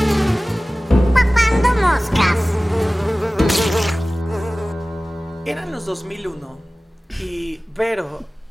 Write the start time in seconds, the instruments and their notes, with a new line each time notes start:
Already playing: double bass E2, oud E4
0.90 upright bass B1, frame drum
1.51 frame drum
2.12 upright bass E2, frame drum
3.39 double bass E2, upright bass E2, oud E4, frame drum